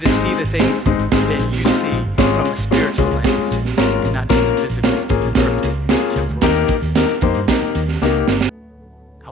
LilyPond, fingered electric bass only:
\new Staff \with { instrumentName = "Fingered electric bass" } { \clef bass \time 4/4 \key aes \major \tempo 4 = 113 aes,,8 r16 aes,,8 r16 g,,16 aes,,16 aes,,8 bes,,8. r16 bes,,16 g,,16 | aes,,8 r16 aes,,8 r16 c,16 des,16 r8 bes,,8 aes,,8 a,,8 | bes,,8 r16 bes,,8 r16 aes,,16 bes,,16 bes,,8 des,8. r16 des,16 d,16 | ees,8 r16 ees,8 r16 f,16 g,16 r8 ees,8 des,8 g,,8 | }